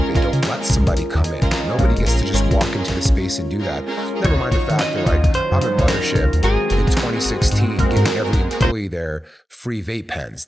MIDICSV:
0, 0, Header, 1, 7, 480
1, 0, Start_track
1, 0, Tempo, 545455
1, 1816, Time_signature, 4, 2, 24, 8
1, 7678, End_track
2, 0, Start_track
2, 0, Title_t, "Clean electric guitar"
2, 0, Program_c, 0, 27
2, 3744, Note_on_c, 0, 73, 100
2, 4187, Note_off_c, 0, 73, 0
2, 4231, Note_on_c, 0, 75, 98
2, 4671, Note_off_c, 0, 75, 0
2, 4707, Note_on_c, 0, 72, 98
2, 5184, Note_on_c, 0, 70, 86
2, 5196, Note_off_c, 0, 72, 0
2, 5666, Note_off_c, 0, 70, 0
2, 5670, Note_on_c, 0, 68, 85
2, 6588, Note_off_c, 0, 68, 0
2, 7590, Note_on_c, 0, 72, 99
2, 7678, Note_off_c, 0, 72, 0
2, 7678, End_track
3, 0, Start_track
3, 0, Title_t, "String section"
3, 0, Program_c, 1, 48
3, 133, Note_on_c, 1, 61, 75
3, 135, Note_on_c, 1, 65, 73
3, 138, Note_on_c, 1, 68, 67
3, 139, Note_on_c, 1, 70, 87
3, 297, Note_off_c, 1, 61, 0
3, 297, Note_off_c, 1, 65, 0
3, 299, Note_off_c, 1, 68, 0
3, 300, Note_off_c, 1, 70, 0
3, 527, Note_on_c, 1, 61, 72
3, 529, Note_on_c, 1, 65, 68
3, 530, Note_on_c, 1, 68, 73
3, 531, Note_on_c, 1, 70, 82
3, 628, Note_off_c, 1, 61, 0
3, 629, Note_off_c, 1, 65, 0
3, 629, Note_off_c, 1, 68, 0
3, 630, Note_off_c, 1, 70, 0
3, 1247, Note_on_c, 1, 61, 79
3, 1248, Note_on_c, 1, 65, 69
3, 1251, Note_on_c, 1, 68, 65
3, 1253, Note_on_c, 1, 70, 86
3, 1347, Note_off_c, 1, 61, 0
3, 1349, Note_off_c, 1, 65, 0
3, 1350, Note_off_c, 1, 68, 0
3, 1351, Note_off_c, 1, 70, 0
3, 1812, Note_on_c, 1, 61, 97
3, 1813, Note_on_c, 1, 65, 92
3, 1815, Note_on_c, 1, 68, 85
3, 1816, Note_on_c, 1, 70, 102
3, 1976, Note_off_c, 1, 61, 0
3, 1977, Note_off_c, 1, 65, 0
3, 1978, Note_off_c, 1, 68, 0
3, 1978, Note_off_c, 1, 70, 0
3, 2052, Note_on_c, 1, 61, 74
3, 2053, Note_on_c, 1, 65, 68
3, 2055, Note_on_c, 1, 68, 67
3, 2057, Note_on_c, 1, 70, 82
3, 2216, Note_off_c, 1, 61, 0
3, 2217, Note_off_c, 1, 65, 0
3, 2218, Note_off_c, 1, 68, 0
3, 2218, Note_off_c, 1, 70, 0
3, 2447, Note_on_c, 1, 61, 75
3, 2449, Note_on_c, 1, 65, 69
3, 2451, Note_on_c, 1, 68, 65
3, 2453, Note_on_c, 1, 70, 81
3, 2548, Note_off_c, 1, 61, 0
3, 2549, Note_off_c, 1, 65, 0
3, 2550, Note_off_c, 1, 68, 0
3, 2551, Note_off_c, 1, 70, 0
3, 3169, Note_on_c, 1, 61, 69
3, 3171, Note_on_c, 1, 65, 65
3, 3172, Note_on_c, 1, 68, 66
3, 3174, Note_on_c, 1, 70, 82
3, 3269, Note_off_c, 1, 61, 0
3, 3270, Note_off_c, 1, 65, 0
3, 3270, Note_off_c, 1, 68, 0
3, 3271, Note_off_c, 1, 70, 0
3, 3409, Note_on_c, 1, 61, 81
3, 3411, Note_on_c, 1, 65, 71
3, 3413, Note_on_c, 1, 68, 71
3, 3416, Note_on_c, 1, 70, 77
3, 3509, Note_off_c, 1, 61, 0
3, 3510, Note_off_c, 1, 65, 0
3, 3510, Note_off_c, 1, 68, 0
3, 3512, Note_off_c, 1, 70, 0
3, 3651, Note_on_c, 1, 61, 72
3, 3651, Note_on_c, 1, 65, 65
3, 3655, Note_on_c, 1, 68, 66
3, 3657, Note_on_c, 1, 70, 84
3, 3725, Note_off_c, 1, 65, 0
3, 3734, Note_on_c, 1, 63, 95
3, 3736, Note_on_c, 1, 65, 83
3, 3737, Note_on_c, 1, 66, 91
3, 3739, Note_on_c, 1, 73, 104
3, 3750, Note_off_c, 1, 61, 0
3, 3752, Note_off_c, 1, 68, 0
3, 3753, Note_off_c, 1, 70, 0
3, 3897, Note_off_c, 1, 63, 0
3, 3898, Note_off_c, 1, 65, 0
3, 3899, Note_off_c, 1, 66, 0
3, 3900, Note_off_c, 1, 73, 0
3, 3977, Note_on_c, 1, 63, 70
3, 3978, Note_on_c, 1, 65, 68
3, 3979, Note_on_c, 1, 66, 68
3, 3982, Note_on_c, 1, 73, 83
3, 4139, Note_off_c, 1, 63, 0
3, 4139, Note_off_c, 1, 65, 0
3, 4140, Note_off_c, 1, 66, 0
3, 4141, Note_off_c, 1, 73, 0
3, 4368, Note_on_c, 1, 63, 80
3, 4369, Note_on_c, 1, 65, 66
3, 4373, Note_on_c, 1, 66, 70
3, 4375, Note_on_c, 1, 73, 88
3, 4468, Note_off_c, 1, 63, 0
3, 4469, Note_off_c, 1, 65, 0
3, 4471, Note_off_c, 1, 66, 0
3, 4472, Note_off_c, 1, 73, 0
3, 5088, Note_on_c, 1, 63, 71
3, 5090, Note_on_c, 1, 65, 67
3, 5091, Note_on_c, 1, 66, 62
3, 5094, Note_on_c, 1, 73, 83
3, 5188, Note_off_c, 1, 63, 0
3, 5189, Note_off_c, 1, 65, 0
3, 5190, Note_off_c, 1, 66, 0
3, 5191, Note_off_c, 1, 73, 0
3, 5654, Note_on_c, 1, 60, 95
3, 5656, Note_on_c, 1, 66, 93
3, 5658, Note_on_c, 1, 68, 92
3, 5661, Note_on_c, 1, 70, 106
3, 5817, Note_off_c, 1, 60, 0
3, 5818, Note_off_c, 1, 66, 0
3, 5819, Note_off_c, 1, 68, 0
3, 5820, Note_off_c, 1, 70, 0
3, 5892, Note_on_c, 1, 60, 76
3, 5894, Note_on_c, 1, 66, 70
3, 5897, Note_on_c, 1, 68, 69
3, 5899, Note_on_c, 1, 70, 80
3, 6056, Note_off_c, 1, 60, 0
3, 6057, Note_off_c, 1, 66, 0
3, 6059, Note_off_c, 1, 68, 0
3, 6059, Note_off_c, 1, 70, 0
3, 6286, Note_on_c, 1, 60, 73
3, 6288, Note_on_c, 1, 66, 66
3, 6290, Note_on_c, 1, 68, 67
3, 6291, Note_on_c, 1, 70, 79
3, 6387, Note_off_c, 1, 60, 0
3, 6388, Note_off_c, 1, 66, 0
3, 6389, Note_off_c, 1, 68, 0
3, 6390, Note_off_c, 1, 70, 0
3, 7008, Note_on_c, 1, 60, 74
3, 7011, Note_on_c, 1, 66, 68
3, 7011, Note_on_c, 1, 68, 68
3, 7013, Note_on_c, 1, 70, 89
3, 7108, Note_off_c, 1, 60, 0
3, 7110, Note_off_c, 1, 66, 0
3, 7110, Note_off_c, 1, 68, 0
3, 7111, Note_off_c, 1, 70, 0
3, 7247, Note_on_c, 1, 60, 76
3, 7248, Note_on_c, 1, 66, 67
3, 7250, Note_on_c, 1, 68, 68
3, 7252, Note_on_c, 1, 70, 91
3, 7348, Note_off_c, 1, 60, 0
3, 7348, Note_off_c, 1, 66, 0
3, 7349, Note_off_c, 1, 68, 0
3, 7350, Note_off_c, 1, 70, 0
3, 7486, Note_on_c, 1, 60, 77
3, 7488, Note_on_c, 1, 66, 72
3, 7490, Note_on_c, 1, 68, 72
3, 7492, Note_on_c, 1, 70, 83
3, 7565, Note_off_c, 1, 68, 0
3, 7566, Note_off_c, 1, 70, 0
3, 7569, Note_on_c, 1, 61, 99
3, 7572, Note_on_c, 1, 65, 90
3, 7575, Note_on_c, 1, 68, 86
3, 7577, Note_on_c, 1, 70, 105
3, 7587, Note_off_c, 1, 60, 0
3, 7588, Note_off_c, 1, 66, 0
3, 7678, Note_off_c, 1, 61, 0
3, 7678, Note_off_c, 1, 65, 0
3, 7678, Note_off_c, 1, 68, 0
3, 7678, Note_off_c, 1, 70, 0
3, 7678, End_track
4, 0, Start_track
4, 0, Title_t, "Synth keys"
4, 0, Program_c, 2, 88
4, 0, Note_on_c, 2, 56, 84
4, 0, Note_on_c, 2, 61, 79
4, 0, Note_on_c, 2, 65, 74
4, 0, Note_on_c, 2, 70, 90
4, 0, Note_on_c, 2, 75, 49
4, 0, Note_on_c, 2, 80, 64
4, 36, Control_c, 2, 64, 127
4, 103, Note_off_c, 2, 56, 0
4, 106, Note_off_c, 2, 61, 0
4, 108, Note_off_c, 2, 65, 0
4, 109, Note_off_c, 2, 70, 0
4, 136, Note_on_c, 2, 56, 80
4, 138, Note_on_c, 2, 61, 77
4, 142, Note_on_c, 2, 65, 74
4, 145, Note_on_c, 2, 70, 90
4, 932, Note_off_c, 2, 56, 0
4, 933, Note_off_c, 2, 61, 0
4, 935, Note_off_c, 2, 65, 0
4, 936, Note_off_c, 2, 70, 0
4, 1099, Note_off_c, 2, 80, 0
4, 1099, Note_on_c, 2, 80, 59
4, 1104, Note_off_c, 2, 75, 0
4, 1104, Note_on_c, 2, 75, 51
4, 1245, Note_off_c, 2, 80, 0
4, 1247, Note_off_c, 2, 75, 0
4, 1255, Note_on_c, 2, 77, 70
4, 1261, Note_on_c, 2, 72, 54
4, 1335, Note_off_c, 2, 77, 0
4, 1337, Note_off_c, 2, 72, 0
4, 1338, Note_on_c, 2, 75, 75
4, 1343, Note_on_c, 2, 70, 59
4, 1484, Note_off_c, 2, 75, 0
4, 1487, Note_off_c, 2, 70, 0
4, 1495, Note_on_c, 2, 73, 70
4, 1502, Note_on_c, 2, 68, 59
4, 1576, Note_on_c, 2, 56, 86
4, 1578, Note_on_c, 2, 61, 77
4, 1583, Note_on_c, 2, 65, 78
4, 1588, Note_on_c, 2, 70, 95
4, 1589, Control_c, 2, 64, 0
4, 1721, Note_off_c, 2, 73, 0
4, 1725, Note_off_c, 2, 68, 0
4, 1745, Control_c, 2, 64, 127
4, 1992, Note_off_c, 2, 56, 0
4, 1992, Note_off_c, 2, 61, 0
4, 1995, Note_off_c, 2, 65, 0
4, 1998, Note_off_c, 2, 70, 0
4, 2055, Note_on_c, 2, 56, 81
4, 2057, Note_on_c, 2, 61, 78
4, 2062, Note_on_c, 2, 65, 74
4, 2067, Note_on_c, 2, 73, 90
4, 2851, Note_off_c, 2, 56, 0
4, 2852, Note_off_c, 2, 61, 0
4, 2855, Note_off_c, 2, 65, 0
4, 2857, Note_off_c, 2, 73, 0
4, 3493, Note_on_c, 2, 56, 71
4, 3497, Note_on_c, 2, 61, 70
4, 3499, Note_on_c, 2, 65, 67
4, 3502, Note_on_c, 2, 70, 87
4, 3703, Note_off_c, 2, 56, 0
4, 3704, Note_off_c, 2, 61, 0
4, 3705, Note_off_c, 2, 65, 0
4, 3707, Note_off_c, 2, 70, 0
4, 3732, Note_on_c, 2, 54, 72
4, 3733, Note_on_c, 2, 63, 67
4, 3738, Note_on_c, 2, 65, 65
4, 3744, Note_on_c, 2, 72, 64
4, 3749, Control_c, 2, 64, 0
4, 3799, Note_on_c, 2, 73, 84
4, 3814, Note_off_c, 2, 72, 0
4, 3904, Control_c, 2, 64, 127
4, 4530, Note_off_c, 2, 54, 0
4, 4530, Note_off_c, 2, 63, 0
4, 4533, Note_off_c, 2, 65, 0
4, 4563, Note_off_c, 2, 73, 0
4, 4934, Note_on_c, 2, 54, 73
4, 4937, Note_on_c, 2, 63, 66
4, 4943, Note_on_c, 2, 65, 61
4, 4944, Note_on_c, 2, 72, 77
4, 5549, Note_off_c, 2, 54, 0
4, 5551, Note_off_c, 2, 63, 0
4, 5554, Note_off_c, 2, 65, 0
4, 5554, Note_off_c, 2, 72, 0
4, 5652, Note_on_c, 2, 56, 71
4, 5658, Note_on_c, 2, 60, 69
4, 5658, Note_on_c, 2, 66, 68
4, 5664, Note_on_c, 2, 70, 80
4, 5669, Control_c, 2, 64, 0
4, 5839, Control_c, 2, 64, 127
4, 6450, Note_off_c, 2, 56, 0
4, 6453, Note_off_c, 2, 60, 0
4, 6453, Note_off_c, 2, 66, 0
4, 6456, Note_off_c, 2, 70, 0
4, 6848, Note_on_c, 2, 56, 87
4, 6853, Note_on_c, 2, 58, 65
4, 6855, Note_on_c, 2, 66, 82
4, 6862, Note_on_c, 2, 70, 103
4, 6911, Note_on_c, 2, 60, 82
4, 6928, Note_off_c, 2, 58, 0
4, 7466, Note_off_c, 2, 56, 0
4, 7470, Note_off_c, 2, 66, 0
4, 7473, Note_off_c, 2, 70, 0
4, 7498, Note_off_c, 2, 60, 0
4, 7573, Note_on_c, 2, 56, 72
4, 7578, Note_on_c, 2, 61, 70
4, 7581, Note_on_c, 2, 64, 60
4, 7584, Note_on_c, 2, 70, 82
4, 7588, Control_c, 2, 64, 0
4, 7638, Note_on_c, 2, 65, 70
4, 7652, Note_off_c, 2, 64, 0
4, 7678, Note_off_c, 2, 56, 0
4, 7678, Note_off_c, 2, 61, 0
4, 7678, Note_off_c, 2, 65, 0
4, 7678, Note_off_c, 2, 70, 0
4, 7678, End_track
5, 0, Start_track
5, 0, Title_t, "Analog synth pad"
5, 0, Program_c, 3, 89
5, 3734, Note_on_c, 3, 51, 77
5, 3734, Note_on_c, 3, 54, 89
5, 3734, Note_on_c, 3, 65, 77
5, 3735, Note_on_c, 3, 61, 70
5, 5636, Note_off_c, 3, 51, 0
5, 5636, Note_off_c, 3, 54, 0
5, 5636, Note_off_c, 3, 61, 0
5, 5636, Note_off_c, 3, 65, 0
5, 5663, Note_on_c, 3, 60, 72
5, 5665, Note_on_c, 3, 56, 78
5, 5669, Note_on_c, 3, 66, 84
5, 7561, Note_off_c, 3, 60, 0
5, 7564, Note_off_c, 3, 66, 0
5, 7583, Note_on_c, 3, 49, 82
5, 7584, Note_on_c, 3, 58, 76
5, 7585, Note_on_c, 3, 65, 93
5, 7678, Note_off_c, 3, 49, 0
5, 7678, Note_off_c, 3, 56, 0
5, 7678, Note_off_c, 3, 58, 0
5, 7678, Note_off_c, 3, 65, 0
5, 7678, End_track
6, 0, Start_track
6, 0, Title_t, "Analog synth bass"
6, 0, Program_c, 4, 38
6, 136, Note_on_c, 4, 49, 47
6, 198, Note_off_c, 4, 49, 0
6, 294, Note_on_c, 4, 49, 89
6, 362, Note_off_c, 4, 49, 0
6, 617, Note_on_c, 4, 37, 93
6, 812, Note_off_c, 4, 37, 0
6, 861, Note_on_c, 4, 39, 46
6, 921, Note_off_c, 4, 39, 0
6, 1011, Note_on_c, 4, 39, 88
6, 1081, Note_off_c, 4, 39, 0
6, 1252, Note_on_c, 4, 37, 83
6, 1321, Note_off_c, 4, 37, 0
6, 1576, Note_on_c, 4, 34, 104
6, 1702, Note_off_c, 4, 34, 0
6, 1737, Note_on_c, 4, 29, 79
6, 1804, Note_off_c, 4, 29, 0
6, 1818, Note_on_c, 4, 34, 103
6, 1943, Note_off_c, 4, 34, 0
6, 2056, Note_on_c, 4, 32, 95
6, 2182, Note_off_c, 4, 32, 0
6, 2543, Note_on_c, 4, 34, 49
6, 2603, Note_off_c, 4, 34, 0
6, 2691, Note_on_c, 4, 34, 90
6, 2761, Note_off_c, 4, 34, 0
6, 3739, Note_on_c, 4, 39, 115
6, 3864, Note_off_c, 4, 39, 0
6, 3976, Note_on_c, 4, 51, 47
6, 4038, Note_off_c, 4, 51, 0
6, 4137, Note_on_c, 4, 51, 94
6, 4204, Note_off_c, 4, 51, 0
6, 4462, Note_on_c, 4, 39, 93
6, 4655, Note_off_c, 4, 39, 0
6, 4700, Note_on_c, 4, 42, 47
6, 4761, Note_off_c, 4, 42, 0
6, 4855, Note_on_c, 4, 42, 96
6, 4923, Note_off_c, 4, 42, 0
6, 5095, Note_on_c, 4, 39, 96
6, 5163, Note_off_c, 4, 39, 0
6, 5419, Note_on_c, 4, 37, 84
6, 5544, Note_off_c, 4, 37, 0
6, 5573, Note_on_c, 4, 39, 83
6, 5642, Note_off_c, 4, 39, 0
6, 5660, Note_on_c, 4, 32, 106
6, 5784, Note_off_c, 4, 32, 0
6, 5903, Note_on_c, 4, 30, 98
6, 6026, Note_off_c, 4, 30, 0
6, 6380, Note_on_c, 4, 32, 52
6, 6441, Note_off_c, 4, 32, 0
6, 6531, Note_on_c, 4, 32, 94
6, 6601, Note_off_c, 4, 32, 0
6, 6619, Note_on_c, 4, 44, 90
6, 6744, Note_off_c, 4, 44, 0
6, 6854, Note_on_c, 4, 44, 53
6, 6916, Note_off_c, 4, 44, 0
6, 7009, Note_on_c, 4, 44, 93
6, 7080, Note_off_c, 4, 44, 0
6, 7577, Note_on_c, 4, 37, 106
6, 7678, Note_off_c, 4, 37, 0
6, 7678, End_track
7, 0, Start_track
7, 0, Title_t, "Drums"
7, 134, Note_on_c, 9, 36, 78
7, 136, Note_on_c, 9, 42, 61
7, 222, Note_off_c, 9, 36, 0
7, 224, Note_off_c, 9, 42, 0
7, 291, Note_on_c, 9, 42, 49
7, 375, Note_off_c, 9, 42, 0
7, 375, Note_on_c, 9, 42, 73
7, 377, Note_on_c, 9, 38, 92
7, 382, Note_on_c, 9, 39, 78
7, 463, Note_off_c, 9, 42, 0
7, 465, Note_off_c, 9, 38, 0
7, 470, Note_off_c, 9, 39, 0
7, 613, Note_on_c, 9, 42, 57
7, 615, Note_on_c, 9, 36, 90
7, 701, Note_off_c, 9, 42, 0
7, 703, Note_off_c, 9, 36, 0
7, 764, Note_on_c, 9, 42, 56
7, 767, Note_on_c, 9, 36, 82
7, 851, Note_off_c, 9, 42, 0
7, 851, Note_on_c, 9, 42, 77
7, 855, Note_off_c, 9, 36, 0
7, 939, Note_off_c, 9, 42, 0
7, 1093, Note_on_c, 9, 42, 76
7, 1181, Note_off_c, 9, 42, 0
7, 1249, Note_on_c, 9, 42, 56
7, 1250, Note_on_c, 9, 36, 92
7, 1333, Note_off_c, 9, 42, 0
7, 1333, Note_on_c, 9, 38, 110
7, 1333, Note_on_c, 9, 42, 58
7, 1338, Note_off_c, 9, 36, 0
7, 1338, Note_on_c, 9, 39, 82
7, 1421, Note_off_c, 9, 38, 0
7, 1421, Note_off_c, 9, 42, 0
7, 1426, Note_off_c, 9, 39, 0
7, 1573, Note_on_c, 9, 36, 80
7, 1574, Note_on_c, 9, 42, 59
7, 1661, Note_off_c, 9, 36, 0
7, 1662, Note_off_c, 9, 42, 0
7, 1729, Note_on_c, 9, 42, 51
7, 1817, Note_off_c, 9, 42, 0
7, 1817, Note_on_c, 9, 42, 74
7, 1905, Note_off_c, 9, 42, 0
7, 2059, Note_on_c, 9, 42, 58
7, 2147, Note_off_c, 9, 42, 0
7, 2210, Note_on_c, 9, 36, 89
7, 2213, Note_on_c, 9, 42, 49
7, 2295, Note_off_c, 9, 42, 0
7, 2295, Note_on_c, 9, 42, 74
7, 2298, Note_off_c, 9, 36, 0
7, 2298, Note_on_c, 9, 38, 102
7, 2303, Note_on_c, 9, 39, 79
7, 2383, Note_off_c, 9, 42, 0
7, 2386, Note_off_c, 9, 38, 0
7, 2391, Note_off_c, 9, 39, 0
7, 2536, Note_on_c, 9, 38, 69
7, 2536, Note_on_c, 9, 42, 61
7, 2624, Note_off_c, 9, 38, 0
7, 2624, Note_off_c, 9, 42, 0
7, 2688, Note_on_c, 9, 42, 52
7, 2689, Note_on_c, 9, 36, 83
7, 2776, Note_off_c, 9, 42, 0
7, 2777, Note_off_c, 9, 36, 0
7, 3736, Note_on_c, 9, 36, 105
7, 3736, Note_on_c, 9, 42, 76
7, 3824, Note_off_c, 9, 36, 0
7, 3824, Note_off_c, 9, 42, 0
7, 3974, Note_on_c, 9, 36, 82
7, 3978, Note_on_c, 9, 42, 63
7, 4062, Note_off_c, 9, 36, 0
7, 4066, Note_off_c, 9, 42, 0
7, 4132, Note_on_c, 9, 42, 51
7, 4214, Note_off_c, 9, 42, 0
7, 4214, Note_on_c, 9, 42, 75
7, 4216, Note_on_c, 9, 38, 99
7, 4221, Note_on_c, 9, 39, 81
7, 4302, Note_off_c, 9, 42, 0
7, 4304, Note_off_c, 9, 38, 0
7, 4309, Note_off_c, 9, 39, 0
7, 4457, Note_on_c, 9, 36, 94
7, 4459, Note_on_c, 9, 42, 59
7, 4545, Note_off_c, 9, 36, 0
7, 4547, Note_off_c, 9, 42, 0
7, 4611, Note_on_c, 9, 36, 85
7, 4613, Note_on_c, 9, 42, 54
7, 4699, Note_off_c, 9, 36, 0
7, 4699, Note_off_c, 9, 42, 0
7, 4699, Note_on_c, 9, 42, 77
7, 4787, Note_off_c, 9, 42, 0
7, 4941, Note_on_c, 9, 42, 72
7, 5029, Note_off_c, 9, 42, 0
7, 5092, Note_on_c, 9, 36, 92
7, 5094, Note_on_c, 9, 42, 52
7, 5177, Note_off_c, 9, 42, 0
7, 5177, Note_on_c, 9, 38, 111
7, 5177, Note_on_c, 9, 42, 59
7, 5180, Note_off_c, 9, 36, 0
7, 5182, Note_on_c, 9, 39, 93
7, 5265, Note_off_c, 9, 38, 0
7, 5265, Note_off_c, 9, 42, 0
7, 5270, Note_off_c, 9, 39, 0
7, 5415, Note_on_c, 9, 36, 81
7, 5419, Note_on_c, 9, 42, 59
7, 5503, Note_off_c, 9, 36, 0
7, 5507, Note_off_c, 9, 42, 0
7, 5571, Note_on_c, 9, 42, 52
7, 5657, Note_off_c, 9, 42, 0
7, 5657, Note_on_c, 9, 42, 75
7, 5745, Note_off_c, 9, 42, 0
7, 5896, Note_on_c, 9, 42, 60
7, 5984, Note_off_c, 9, 42, 0
7, 6049, Note_on_c, 9, 36, 87
7, 6051, Note_on_c, 9, 42, 48
7, 6131, Note_off_c, 9, 42, 0
7, 6131, Note_on_c, 9, 42, 75
7, 6134, Note_on_c, 9, 38, 98
7, 6137, Note_off_c, 9, 36, 0
7, 6139, Note_on_c, 9, 39, 78
7, 6219, Note_off_c, 9, 42, 0
7, 6222, Note_off_c, 9, 38, 0
7, 6227, Note_off_c, 9, 39, 0
7, 6373, Note_on_c, 9, 42, 61
7, 6461, Note_off_c, 9, 42, 0
7, 6527, Note_on_c, 9, 36, 82
7, 6527, Note_on_c, 9, 42, 56
7, 6613, Note_off_c, 9, 42, 0
7, 6613, Note_on_c, 9, 42, 85
7, 6615, Note_off_c, 9, 36, 0
7, 6701, Note_off_c, 9, 42, 0
7, 6854, Note_on_c, 9, 36, 86
7, 6855, Note_on_c, 9, 42, 75
7, 6942, Note_off_c, 9, 36, 0
7, 6943, Note_off_c, 9, 42, 0
7, 7010, Note_on_c, 9, 42, 58
7, 7090, Note_off_c, 9, 42, 0
7, 7090, Note_on_c, 9, 38, 112
7, 7090, Note_on_c, 9, 42, 61
7, 7095, Note_on_c, 9, 39, 90
7, 7178, Note_off_c, 9, 38, 0
7, 7178, Note_off_c, 9, 42, 0
7, 7183, Note_off_c, 9, 39, 0
7, 7332, Note_on_c, 9, 36, 85
7, 7333, Note_on_c, 9, 42, 63
7, 7420, Note_off_c, 9, 36, 0
7, 7421, Note_off_c, 9, 42, 0
7, 7488, Note_on_c, 9, 42, 54
7, 7574, Note_off_c, 9, 42, 0
7, 7574, Note_on_c, 9, 42, 77
7, 7575, Note_on_c, 9, 36, 111
7, 7662, Note_off_c, 9, 42, 0
7, 7663, Note_off_c, 9, 36, 0
7, 7678, End_track
0, 0, End_of_file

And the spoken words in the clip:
They don't let somebody come in. Nobody gets to just walk into the space and do that. Never mind the fact that, like, I'm at Mothership in 2016 giving every employee there free vape pens.